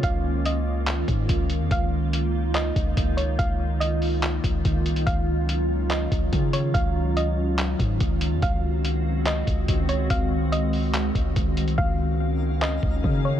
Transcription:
Already playing: D#3 A#3 C#4 F4
0.03 C#2 F5, kick, closed hi-hat
0.45 D#5, closed hi-hat
0.87 clap, closed hi-hat
1.08 G#2, kick, closed hi-hat
1.29 C#2, kick, closed hi-hat
1.50 closed hi-hat
1.60 F2
1.71 C#2 D#4 F5, kick, closed hi-hat
2.13 closed hi-hat
2.55 D#5, clap, closed hi-hat
2.76 C#2, kick, closed hi-hat
2.97 C#2, kick, closed hi-hat
3.17 C#5, closed hi-hat
3.39 C#2 F5, kick, closed hi-hat
3.80 D#5, closed hi-hat
4.02 open hi-hat
4.23 clap, closed hi-hat
4.44 C#2, kick, closed hi-hat
4.65 C#2, kick, closed hi-hat
4.86 C2, closed hi-hat
4.96 closed hi-hat
5.06 C#2 F#3 C#4 F5, kick, closed hi-hat
5.49 closed hi-hat
5.91 D#5, clap, closed hi-hat
6.11 C#2, kick, closed hi-hat
6.33 C#3, kick, closed hi-hat
6.53 C#5, closed hi-hat
6.74 C#2 F5, kick, closed hi-hat
7.17 D#5, closed hi-hat
7.58 clap, closed hi-hat
7.79 G#2, kick, closed hi-hat
8.00 C#2, kick, closed hi-hat
8.21 closed hi-hat
8.32 F2
8.42 C#2 D#3 G#3 C4 F#4 F5, kick, closed hi-hat
8.85 closed hi-hat
9.26 D#5, clap, closed hi-hat
9.47 C#2, kick, closed hi-hat
9.68 C#2, kick, closed hi-hat
9.89 C#5, closed hi-hat
10.10 C#2 F5, kick, closed hi-hat
10.52 D#5, closed hi-hat
10.73 open hi-hat
10.94 clap, closed hi-hat
11.15 C#2, kick, closed hi-hat
11.36 C#2, kick, closed hi-hat
11.57 C2, closed hi-hat
11.68 closed hi-hat
11.78 C#2 D#3 A#3 C#4 D#4 A#4 F5, kick
12.62 D#5, clap
12.83 C#2, kick
13.04 C#3, kick
13.25 C#5

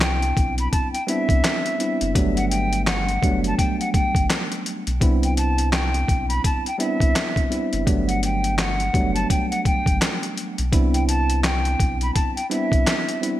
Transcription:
Already playing: C2 G3 B3 C4 D4 E4
0.01 G5, snare, clap, closed hi-hat
0.22 closed hi-hat
0.37 B1, kick, closed hi-hat
0.58 B5, closed hi-hat
0.72 A5, kick, closed hi-hat
0.93 G5, closed hi-hat
1.07 G3 B3 C4 D4 E4 E5, closed hi-hat
1.29 C2, kick, closed hi-hat
1.44 snare, clap, closed hi-hat
1.66 closed hi-hat
1.78 G3 B3 C4 D4 E4, closed hi-hat
2.01 F#1, closed hi-hat
2.15 G1 F#3 G3 A3 B3 D4, kick, closed hi-hat
2.37 F#5, closed hi-hat
2.49 G5, closed hi-hat
2.73 closed hi-hat
2.86 F#5, snare, clap, closed hi-hat
3.09 closed hi-hat
3.22 F#1 F#3 G3 A3 B3 D4, kick, closed hi-hat
3.44 A5, closed hi-hat
3.58 G5, kick, closed hi-hat
3.80 F#5, closed hi-hat
3.93 G5, kick, closed hi-hat
4.15 G1, kick, closed hi-hat
4.30 snare, clap, closed hi-hat
4.52 closed hi-hat
4.66 closed hi-hat
4.87 B1, closed hi-hat
5.00 C2 G3 B3 C4 D4 E4, kick, closed hi-hat
5.23 G5, closed hi-hat
5.37 A5, closed hi-hat
5.58 closed hi-hat
5.73 G5, snare, clap, closed hi-hat
5.94 closed hi-hat
6.08 B1, kick, closed hi-hat
6.29 B5, closed hi-hat
6.44 A5, kick, closed hi-hat
6.66 G5, closed hi-hat
6.78 G3 B3 C4 D4 E4 E5, closed hi-hat
7.00 C2, kick, closed hi-hat
7.16 snare, clap, closed hi-hat
7.36 kick, closed hi-hat
7.50 G3 B3 C4 D4 E4, closed hi-hat
7.73 F#1, closed hi-hat
7.86 G1 F#3 G3 A3 B3 D4, kick, closed hi-hat
8.08 F#5, closed hi-hat
8.23 G5, closed hi-hat
8.44 closed hi-hat
8.58 F#5, snare, clap, closed hi-hat
8.80 closed hi-hat
8.93 F#1 F#3 G3 A3 B3 D4, kick, closed hi-hat
9.15 A5, closed hi-hat
9.30 G5, kick, closed hi-hat
9.50 F#5, closed hi-hat
9.65 G5, kick, closed hi-hat
9.86 G1, kick, closed hi-hat
10.02 snare, clap, closed hi-hat
10.23 closed hi-hat
10.37 closed hi-hat
10.58 B1, closed hi-hat
10.72 C2 G3 B3 C4 D4 E4, kick, closed hi-hat
10.94 G5, closed hi-hat
11.08 A5, closed hi-hat
11.30 closed hi-hat
11.44 G5, snare, clap, closed hi-hat
11.65 closed hi-hat
11.80 B1, kick, closed hi-hat
12.01 B5, closed hi-hat
12.15 A5, kick, closed hi-hat
12.35 G5, closed hi-hat
12.49 G3 B3 C4 D4 E4 E5, closed hi-hat
12.72 C2, kick, closed hi-hat
12.87 snare, clap, closed hi-hat
13.09 closed hi-hat
13.21 G3 B3 C4 D4 E4, closed hi-hat

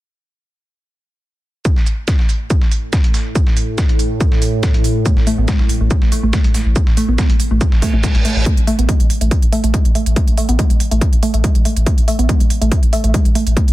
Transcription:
1.65 A2, kick, shaker
1.76 snare
1.86 open hi-hat, shaker
2.08 kick, snare, shaker
2.19 snare
2.29 open hi-hat, shaker
2.50 kick, shaker
2.62 snare
2.72 open hi-hat, shaker
2.93 kick, snare, shaker
3.04 closed hi-hat
3.14 snare, open hi-hat, shaker
3.35 kick, shaker
3.47 snare
3.57 open hi-hat, shaker
3.78 kick, snare, shaker
3.89 closed hi-hat
3.99 open hi-hat, shaker
4.21 kick, shaker
4.32 snare
4.42 open hi-hat, shaker
4.63 kick, snare, shaker
4.74 closed hi-hat
4.84 open hi-hat, shaker
5.06 A3, kick, shaker
5.17 A1, snare
5.27 A3, open hi-hat, shaker
5.38 A1 B3
5.48 G#3, kick, snare, shaker
5.59 A1, snare
5.69 open hi-hat, shaker
5.81 A1 A3
5.91 kick, shaker
6.02 A1, snare
6.12 A3, open hi-hat, shaker
6.23 A1 A3
6.33 G#3, kick, snare, shaker
6.44 A1, closed hi-hat
6.54 A3, snare, open hi-hat, shaker
6.66 A1
6.76 A3, kick, shaker
6.87 A1, snare
6.97 A3, open hi-hat, shaker
7.08 A1 B3
7.18 G#3, kick, snare, shaker
7.30 A1, closed hi-hat
7.40 open hi-hat, shaker
7.51 A1 A3
7.61 kick, reverse cymbal, shaker
7.72 A1, snare
7.82 A3, kick, open hi-hat, shaker
7.93 A1 A3
8.04 G#3, kick, snare, shaker
8.15 A1, closed hi-hat
8.25 A3, open hi-hat, shaker
8.36 A1
8.46 A3, kick, closed hi-hat
8.57 A1, closed hi-hat
8.67 A3, open hi-hat
8.79 A1 B3, closed hi-hat
8.89 G#3, kick, closed hi-hat
9.00 A1, closed hi-hat
9.10 open hi-hat
9.21 A1 A3, closed hi-hat
9.31 kick, closed hi-hat
9.42 A1, closed hi-hat
9.52 A3, open hi-hat
9.64 A1 A3, closed hi-hat
9.74 G#3, kick, closed hi-hat
9.85 A1, closed hi-hat
9.95 A3, open hi-hat
10.06 A1, closed hi-hat
10.16 A3, kick, closed hi-hat
10.28 A1, closed hi-hat
10.38 A3, open hi-hat
10.49 A1 B3, closed hi-hat
10.59 G#3, kick, closed hi-hat
10.70 A1, closed hi-hat
10.80 open hi-hat
10.91 A1 A3, closed hi-hat
11.01 kick, closed hi-hat
11.13 A1, closed hi-hat
11.23 A3, open hi-hat
11.34 A1 A3, closed hi-hat
11.44 G#3, kick, closed hi-hat
11.55 A1, closed hi-hat
11.65 A3, open hi-hat
11.76 A1, closed hi-hat
11.86 A3, kick, closed hi-hat
11.98 A1, closed hi-hat
12.08 A3, open hi-hat
12.19 A1 B3, closed hi-hat
12.29 G#3, kick, closed hi-hat
12.40 A1, closed hi-hat
12.50 open hi-hat
12.61 A1 A3, closed hi-hat
12.72 kick, closed hi-hat
12.83 A1, closed hi-hat
12.93 A3, open hi-hat
13.04 A1 A3, closed hi-hat
13.14 G#3, kick, closed hi-hat
13.25 A1, closed hi-hat
13.35 A3, open hi-hat
13.47 A1, closed hi-hat
13.57 A3, kick, closed hi-hat
13.68 A1, closed hi-hat

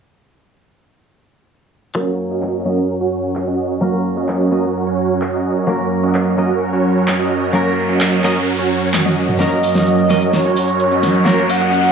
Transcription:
1.95 F#2 F#3 A#3 C#4 F#4 A#4
2.31 C#4 F#4 D#5
2.42 clap
2.65 F#3 A#3 C#4 F#4 A#4 D#5
3.01 C#4 F#4 C#5
3.35 clap
3.47 C#4 F#4 D#5
3.81 F#3 A#3 C#4 F#4 A#4
4.17 C#4 F#4 D#5
4.28 clap
4.51 F#3 A#3 C#4 F#4 A#4 D#5
4.87 C#4 F#4 C#5
5.21 clap
5.33 C#4 F#4 D#5
5.67 F#3 A#3 C#4 F#4 A#4, riser
6.03 C#4 F#4 D#5
6.14 clap
6.37 F#3 A#3 C#4 F#4 A#4 D#5
6.73 C#4 F#4 C#5
7.07 clap
7.19 C#4 F#4 D#5
7.53 F#3 A#3 C#4 F#4 A#4
7.89 C#4 F#4 D#5
8.01 clap
8.23 F#3 A#3 C#4 F#4 A#4 D#5, clap
8.59 C#4 F#4 C#5
8.93 clap, high tom
9.05 C#4 F#4 D#5, high tom
9.29 mid tom
9.39 F#2 F#3 A#3 C#4 F#4 A#4 D#5, snare, closed hi-hat, riser, shaker
9.52 closed hi-hat, shaker
9.63 open hi-hat, shaker
9.75 C#4 F#4 D#5, snare, closed hi-hat, shaker
9.87 closed hi-hat, shaker
9.98 closed hi-hat, shaker
10.09 F#3 A#3 C#4 F#4 A#4 D#5, snare, open hi-hat, shaker
10.22 closed hi-hat, shaker
10.33 C#5, snare, closed hi-hat, shaker
10.45 C#4 F#4 C#5, closed hi-hat, shaker
10.56 open hi-hat, shaker
10.68 closed hi-hat, shaker
10.80 closed hi-hat, shaker
10.91 C#4 F#4 D#5, closed hi-hat, shaker
11.03 snare, open hi-hat, shaker
11.15 closed hi-hat, shaker
11.25 F#3 A#3 C#4 F#4 A#4 C#5, snare, closed hi-hat, shaker
11.38 closed hi-hat, shaker
11.49 F#5, open hi-hat, shaker
11.61 C#4 F#4 D#5, closed hi-hat, shaker
11.73 closed hi-hat, shaker
11.84 closed hi-hat, shaker

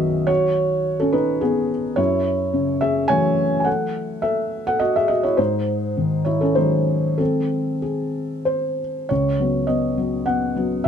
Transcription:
Already playing: B1 F#2 D#3 F#3 B3 F#4 G#4 C#5 D#5 E5
0.27 F#4 C#5
1.00 C#4 A4
1.13 D#4 B4
1.41 B3 G#4
1.96 F#2 E4 C#5
2.54 C#3
2.81 G#4 E5
3.08 E3 F#3 A3 C#5 G#5
3.60 G#5
3.64 A4 F#5
4.22 A4 E5
4.67 A4 F#5
4.80 F#4 D#5
4.96 G#4 E5
5.08 F#4 D#5
5.23 E4 C#5
5.37 G#2 D#4 C5
5.97 D#3
6.25 E4 C#5
6.41 C#4 A4
6.55 D#3 F#3 G#3 D#4 C5
7.18 C4 A4
7.82 C4 G#4
8.45 C5
9.09 C#2 C#5
9.40 F#3 B3
9.67 B3 D#5
9.98 F#3 B3
10.26 B3 F#5
10.56 F#3 B3
10.84 E5

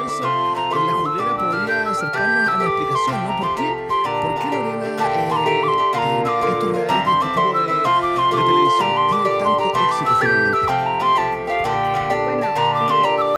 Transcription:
0.08 D3 C4 E4 D6
0.22 C3 F3 A3 F4 C6
0.55 C3 F3 A3 F4 A#5
0.70 C3 F3 A3 F4 D6
0.76 C6
1.04 F3 A3 F4 E6
1.18 A#2 D3 D4 G4 D6
1.38 E6
1.51 A#2 D3 D4 G4 F6
1.67 A#2 D3 D4 G4 G6
1.85 E6
1.97 D3 D4 G4 F6
2.13 C3 E3 A3 G4 G6
2.44 C3 E3 A3 G4 E6
2.60 C3 E3 A3 G4 E6
2.66 D6
2.93 E3 A3 G4 C6
3.07 C3 F3 A3 G4
3.12 G5
3.28 A#5
3.41 C3 F3 A3 G4 C6
3.57 C3 F3 A3 G4 A#5
3.89 F3 A3 G4 C6
4.04 A#2 D3 D4 G4 A#5
4.36 A#2 D3 D4 G4
4.52 A#2 D3 D4 G4
4.83 D3 D4 G4
4.98 A#2 D3 A3 G4 A5
5.05 G5
5.30 A#2 D3 A3 G4 C6
5.36 A#5
5.46 A#2 D3 A3 G4
5.63 D6
5.68 C6
5.78 D3 A3 G4
5.93 A#2 D3 A#3 F4 C6
5.98 A#5
6.25 A#2 D3 A#3 F4 D6 E6
6.41 A#2 D3 A#3 F4
6.74 D3 A#3 F4
6.89 G2 D3 C4 E4 A#5
7.06 C6
7.20 G2 D3 C4 E4 D6
7.37 G2 D3 C4 E4 C6
7.54 E6
7.68 D3 C4 E4 E6
7.84 C3 F3 A3 F4 C6
8.02 D6
8.16 C3 F3 A3 F4 C6
8.31 C3 F3 A3 F4 D6
8.38 C6
8.65 F3 A3 F4
8.79 A#2 D3 D4 G4 A#5
8.97 C6
9.11 A#2 D3 D4 G4 D6
9.25 A#2 D3 D4 G4 D6
9.44 C6
9.58 D3 D4 G4 A#5
9.74 C3 E3 A3 G4 C6
9.91 D6
10.05 C3 E3 A3 G4 E6
10.21 C3 E3 A3 G4 A6
10.26 G6
10.53 E3 A3 G4 E6
10.68 C3 F3 A3 G4 G5
10.86 A#5
11.00 C3 F3 A3 G4 C6
11.15 C3 F3 A3 G4 A5
11.47 F3 A3 G4 F5
11.64 A#2 D3 D4 G4 G5
11.94 A#2 D3 D4 G4
12.10 A#2 D3 D4 G4
12.41 D3 D4 G4 A5
12.55 A#2 D3 D4 G4 A#5
12.74 D6
12.88 A#2 D3 D4 G4 C6
13.03 A#2 D3 D4 G4 A#5
13.18 D6 E6

